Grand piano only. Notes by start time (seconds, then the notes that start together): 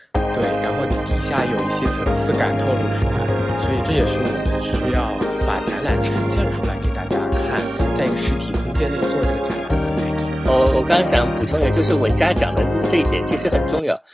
0.14 G#1 G#2 D#4 G#4 C5 G5
0.41 D#4 G#4 C5 F5
1.38 G#5
1.58 C6
1.85 D#6
2.06 G#1 G#2 C#4 G#4 A#4 F5
2.33 C#4 G#4 A#4 D#5
2.40 F5
3.28 C#4 G#4 A#4 C5
3.49 G#5
3.76 F5
3.97 G#1 G#2 G#3 D#4 G4 B4
4.04 C5
5.20 G#3 D#4 G4 A#4
5.88 G#1 G#2 G#3 C#4 F4 A#4
7.11 G#3 C#4 F4 G4
7.79 A#1 A#2 G#3 C#4 F4 A4
7.85 A#4
9.02 G#3 C#4 F4 C5
9.69 D#2 D#3 G3 C#4 D#4 A#4
10.92 G3 C#4 D#4 F4
11.61 G#1 G#2 G#3 D#4 G4 C5
12.10 D#5
12.36 G#5
12.56 G#1 G#2 G#3 D#4 F#4 C5
12.83 G#3 D#4 F#4 C5
13.06 C6
13.32 D#5
13.52 C#2 C#3 G#3 C#4 F4 C5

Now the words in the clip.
对，然后底下有一些层次感透露出来。所以这也是我们需要把展览呈现出来给大家看，在一个实体空间内做这个展览的原因。哦，我刚刚想补充一个，就是文佳讲的这一点其实很重要。